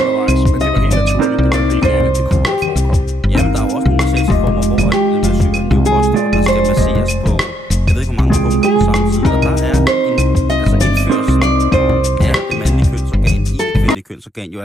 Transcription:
Already playing: C4 D#4 A#4 D#5
0.00 C5
0.28 C2, claves, shaker
0.45 kick, shaker
0.60 D#5, shaker
0.76 G1, low conga
0.91 D5, high conga, shaker
1.07 claves, shaker
1.20 C4 D#4 A#4 C5, shaker
1.38 C2
1.52 D5, cross-stick, shaker
1.70 shaker
1.82 C2 C4 D#4 A#4 C5 D5, kick, claves, shaker
2.00 low conga
2.15 shaker
2.31 C2, kick, high conga, shaker
2.45 G4, cross-stick, shaker
2.62 high conga, claves
2.75 C2, shaker
2.93 kick, shaker
3.08 shaker
3.24 G1
3.35 C4 D#4 A#4, kick, high conga, claves, shaker
3.39 F5
3.56 shaker
3.69 shaker
3.85 C2, low conga
3.99 cross-stick, shaker
4.17 claves, shaker
4.28 F1 G#3 F4 G4 D#5, kick, shaker
4.47 low conga
4.62 shaker
4.78 F1, high conga, claves, shaker
4.92 G4, cross-stick, shaker
5.23 F1 F4, shaker
5.40 kick, shaker
5.54 claves, shaker
5.71 C2, low conga
5.85 G#4, high conga, shaker
6.03 shaker
6.14 G#3 F4 D5 G5, shaker
6.33 F1, claves
6.46 C5, cross-stick, shaker
6.65 shaker
6.76 F1 G#3 F4 G4 D#5, kick, shaker
6.95 low conga
7.08 claves, shaker
7.26 F1, kick, high conga, shaker
7.39 cross-stick, shaker
7.70 F1, shaker
7.87 kick, claves, shaker
8.02 shaker
8.19 C2
8.30 G#3 F4 G#4 G5, kick, high conga, shaker
8.50 shaker
8.63 G#4, claves, shaker
8.81 F1, low conga
8.94 cross-stick, shaker
9.09 G4, shaker
9.23 C2 C4 D#4 A#4 D#5, kick, shaker
9.42 low conga, claves
9.57 shaker
9.73 C2, high conga, shaker
9.87 C5, cross-stick, shaker
10.18 C2, claves, shaker
10.35 kick, shaker
10.50 D#5, shaker
10.66 G1, low conga
10.81 D5, high conga, shaker
10.97 claves, shaker
11.10 C4 D#4 A#4 C5, shaker
11.28 C2
11.42 D5, cross-stick, shaker
11.60 shaker
11.71 C2 C4 D#4 A#4 C5 D5, kick, claves, shaker
11.89 low conga
12.04 shaker
12.20 C2, kick, high conga, shaker
12.34 G4, cross-stick, shaker
12.51 high conga, claves
12.65 C2, shaker
12.82 kick, shaker
12.97 shaker
13.13 G1
13.27 kick, high conga, claves, shaker
13.45 shaker
13.59 A4, shaker
13.75 G1, low conga
13.88 C4 D#4 A#4 D#5, cross-stick, shaker

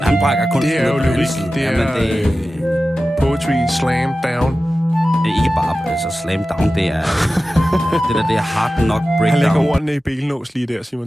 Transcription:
Already playing: C5
0.05 G2 F3 F5, riq, frame drum, darbuka dum
0.54 E3 E5
0.78 riq, darbuka tek, frame drum
0.90 riq, darbuka ka
1.02 E2, riq, darbuka dum, frame drum
1.15 riq, darbuka ka
1.27 riq, darbuka tek, frame drum
1.52 riq, darbuka tek, frame drum
1.75 E2, riq
1.88 riq
1.99 E2, riq
2.11 riq
2.23 E2 E3, riq, frame drum, darbuka dum
2.49 darbuka ka
2.61 C5
2.73 riq
2.96 D5, riq, darbuka tek, frame drum
3.20 E2 E5, riq, frame drum, darbuka dum
3.32 riq
3.44 F5, riq, darbuka tek, frame drum
3.57 riq
3.69 G5, riq, darbuka tek, frame drum
3.94 riq
4.18 riq, darbuka ka
4.41 E3, riq, frame drum, darbuka dum
4.68 darbuka ka
4.89 A5, riq
5.04 B5
5.13 riq, darbuka tek, frame drum
5.28 A5
5.37 E2, riq, frame drum, darbuka dum
5.51 riq
5.63 riq, darbuka tek, frame drum
5.75 G5, riq
5.86 F5, riq, darbuka tek, frame drum
6.10 E5, riq
6.36 riq, darbuka ka
6.58 E2 E3, riq, frame drum, darbuka dum
6.84 darbuka ka
7.09 riq
7.31 riq, darbuka tek
7.55 E2 C6, riq, frame drum, darbuka dum
7.68 riq
7.79 riq, darbuka tek, frame drum
7.92 B5, riq
8.03 riq, darbuka tek, frame drum
8.19 A5
8.29 riq
8.43 G5
8.53 riq, darbuka ka
8.77 E3, riq, darbuka dum, frame drum
9.03 F5, riq, darbuka ka
9.26 riq
9.41 E5
9.49 riq, darbuka tek, frame drum
9.63 riq
9.74 E2, riq, frame drum

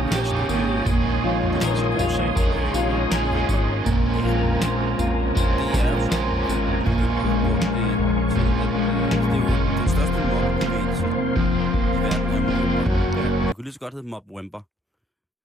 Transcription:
Already playing: A#2 D#3 A#3 C#4 G4 C#5 G5 A#5 D#6
0.11 A#1 D#3 A#3 C#4 G4, snare, tambourine
0.16 G4
0.31 floor tom
0.49 G#1 A#3, tambourine
0.85 A#1 A#2 D#3 C#5 G#5 C6 D#6, kick, floor tom, tambourine
0.89 G#3 C#4 G#4
1.24 A#1 F4
1.43 floor tom
1.61 A#1 A#4, snare, tambourine
1.99 A#1 F4, floor tom, tambourine
2.35 A#1 D#3 G#3 C#4 A#4, kick, floor tom, tambourine
2.41 G#4
2.74 A#1 F4, tambourine
3.10 A#1 D#3 G#3 C#4 A#4, snare, tambourine
3.15 G#4
3.30 floor tom
3.48 G#1 C#4, kick, tambourine
3.84 A#1 A#2 G#3 A#4 A#5, kick, floor tom, tambourine
3.89 C4 C#4 F4
4.24 A#1 F4
4.43 floor tom
4.61 A#1 C5, snare, tambourine
4.99 A#1 F4, floor tom, tambourine
5.35 A#1 G#3 C4 C#4 C5, kick, floor tom, tambourine
5.40 F4
5.74 A#1 F4, kick, tambourine
6.10 A#1 G#3 C4 C#4 C5, snare, tambourine
6.15 F4
6.31 floor tom
6.48 G#1 C#4, tambourine
6.68 floor tom
6.85 A#1 A#2 F3 A#4 F5 G#5 C#6, kick, floor tom
6.89 G#3 C#4 F4
7.05 C#4
7.24 A#1 G#3
7.43 C#4, floor tom
7.62 A#1 G#3, snare
7.80 C#4
7.99 A#1 G#3, floor tom
8.18 C#4
8.36 A#1 A#2 F3 G#3 C#4, kick, floor tom
8.41 F4
8.55 C#4
8.74 A#1 G#3
8.93 C#4
9.11 A#1 G#3, snare
9.30 C#4, floor tom
9.48 F#1 G#3 C#4 F4, kick
9.53 G#3
9.68 C#4
9.84 F1 F2 C3 F3 A#4 C5 C6, kick, floor tom
9.90 A#3 C4 F4
10.05 C4
10.24 F1 A#3
10.43 C4, floor tom
10.61 F1 A#3, snare
10.80 C4
10.99 F1 A#3, floor tom
11.17 C4
11.36 F1 F3 A#3 C4, kick, floor tom
11.41 F4
11.55 C4
11.74 F1 A#3, kick
11.92 C4
12.11 F1 A#3, snare
12.30 C4, floor tom
12.48 F1 A#3 C4 F4
12.53 F3
12.68 C4
12.84 F#1 F#2 C#3 F#3 C#5 F#5 C#6, kick, floor tom
12.89 A#3 C#4 F#4
13.04 C#4
13.23 F#1 A#3
13.42 C#4, floor tom

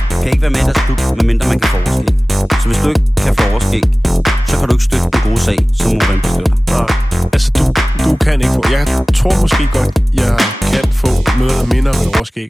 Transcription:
0.10 F1, open hi-hat
0.21 closed hi-hat
0.32 kick, closed hi-hat
0.43 closed hi-hat
0.54 C2, kick, open hi-hat
0.65 closed hi-hat
0.76 kick, clap, closed hi-hat
0.87 closed hi-hat
0.98 C2, open hi-hat
1.09 closed hi-hat
1.20 kick, closed hi-hat
1.31 closed hi-hat
1.42 C2, open hi-hat
1.53 closed hi-hat
1.64 kick, clap, closed hi-hat
1.75 closed hi-hat
1.86 C2, open hi-hat
1.97 closed hi-hat
2.08 kick, closed hi-hat
2.19 closed hi-hat
2.30 G1, open hi-hat
2.41 closed hi-hat
2.51 kick, clap, closed hi-hat
2.62 closed hi-hat
2.73 G1, open hi-hat
2.84 closed hi-hat
2.95 kick, closed hi-hat
3.06 closed hi-hat
3.17 G1, kick, open hi-hat
3.28 closed hi-hat
3.39 kick, clap, closed hi-hat
3.50 closed hi-hat
3.61 G1, open hi-hat
3.72 closed hi-hat
3.83 kick, closed hi-hat
3.94 closed hi-hat
4.05 F1, kick, open hi-hat
4.16 closed hi-hat
4.27 kick, clap, closed hi-hat
4.38 closed hi-hat
4.49 F1, open hi-hat
4.60 closed hi-hat
4.70 kick, closed hi-hat
4.81 closed hi-hat
4.92 F1, open hi-hat
5.03 closed hi-hat
5.14 kick, clap, closed hi-hat
5.25 closed hi-hat
5.36 F1, open hi-hat
5.47 closed hi-hat
5.58 kick, closed hi-hat
5.69 closed hi-hat
5.80 F1, open hi-hat
5.91 closed hi-hat
6.02 kick, clap, closed hi-hat
6.13 closed hi-hat
6.24 F1, open hi-hat
6.35 closed hi-hat
6.46 kick, closed hi-hat
6.57 closed hi-hat
6.67 F1, open hi-hat
6.78 closed hi-hat
6.89 kick, clap, closed hi-hat
7.00 closed hi-hat
7.11 F1, open hi-hat
7.22 closed hi-hat
7.33 kick, closed hi-hat
7.44 closed hi-hat
7.55 C2, kick, open hi-hat
7.66 closed hi-hat
7.77 kick, clap, closed hi-hat
7.88 closed hi-hat
7.99 C2, open hi-hat
8.10 closed hi-hat
8.21 kick, closed hi-hat
8.32 closed hi-hat
8.43 C2, open hi-hat
8.54 closed hi-hat
8.65 kick, clap, closed hi-hat
8.76 closed hi-hat
8.86 C2, open hi-hat
8.97 closed hi-hat
9.08 kick, closed hi-hat
9.19 closed hi-hat
9.30 G1, kick, open hi-hat
9.41 closed hi-hat
9.52 kick, clap, closed hi-hat
9.63 closed hi-hat
9.74 G1, open hi-hat
9.85 closed hi-hat
9.96 kick, closed hi-hat
10.07 closed hi-hat
10.18 G1, kick, open hi-hat
10.29 closed hi-hat
10.40 snare, clap, closed hi-hat
10.51 closed hi-hat
10.62 G1, open hi-hat
10.73 snare
10.84 kick, closed hi-hat
10.95 closed hi-hat
11.05 F1, kick, open hi-hat, ride
11.16 closed hi-hat
11.27 kick, clap, closed hi-hat
11.38 closed hi-hat
11.49 F1, open hi-hat, ride
11.60 closed hi-hat
11.71 kick, closed hi-hat
11.82 closed hi-hat
11.93 F1, open hi-hat, ride
12.04 closed hi-hat
12.15 kick, clap, closed hi-hat

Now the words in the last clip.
kan ikke være med i deres klub, medmindre man kan få overskæg. Så hvis du ikke kan få overskæg, så kan du ikke støtte den gode sag, som Movember støtter. Nej, altså du, du kan ikke få... Jeg tror måske godt, jeg kan få noget, der minder om et overskæg.